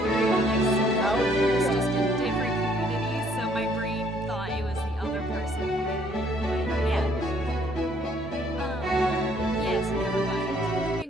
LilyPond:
<<
  \new Staff \with { instrumentName = "Violin section" } { \time 4/4 \key a \mixolydian \tempo 4 = 109 << { a''2 g''4 g''4 | a''4 a''4 a''4. r8 | a''8 a''8 a''8 a''8 a''8 a''8 a''8 a''8 | gis''8 gis''8 gis''8 gis''8 gis''8 gis''8 gis''8 gis''8 |
a''4 a''4 b''4 b''4 | } \\ { e''2 d''4 d''4 | d''4 d''4 cis''4. r8 | d''8 d''8 d''8 d''8 d''8 d''8 d''8 d''8 | e''8 e''8 e''8 e''8 e''8 e''8 e''8 e''8 |
e''4 e''4 d''8 e''8 fis''4 | } >> }
  \new Staff \with { instrumentName = "Violin section" } { \time 4/4 \key a \mixolydian cis''4 e''4 d''8 fis''8 g''4 | a''2.~ a''8 r8 | fis''8 g''8 fis''2 e''4 | d''4 cis''8 b'8 b'8 cis''8 d''8 b'8 |
cis''4 b'8 cis''8 d''4 e''4 | }
  \new Staff \with { instrumentName = "Cello section" } { \time 4/4 \key a \mixolydian a'8 fis'8 g'8 a'16 cis''16 b'4 g'8 d'8 | fis'4 e'2 r4 | r4 d'16 fis'16 e'8 fis'8 g'8 a'8 fis'8 | b'16 a'16 gis'16 e'16 fis'4 e'4. r8 |
fis'8 e'8 a'4 g'4~ g'16 fis'16 e'8 | }
  \new Staff \with { instrumentName = "Viola section" } { \time 4/4 \key a \mixolydian << { e'4 fis'4 g'4 g'8 fis'8 | e'4 e'4 a'4. r8 | a'8 a'8 a'8 a'8 a'8 a'8 a'8 a'8 | e'8 e'8 e'8 e'8 e'8 e'8 e'8 e'8 |
e'4 e'8 fis'8 g'4 g'4 | } \\ { a2 d'4 d'4 | a4 a4 a4. r8 | a8 a8 a8 a8 a8 a8 a8 a8 | b8 b8 b8 b8 b8 b8 b8 b8 |
a4 a4 d'4 cis'4 | } >> }
  \new Staff \with { instrumentName = "Double bass section" } { \clef bass \time 4/4 \key a \mixolydian cis,2 b,,2 | a,,2.~ a,,8 r8 | d,4 d,4 d,4 d,4 | d,4 d,4 d,4 d,4 |
cis,4 a,,4 b,,4 a,,4 | }
>>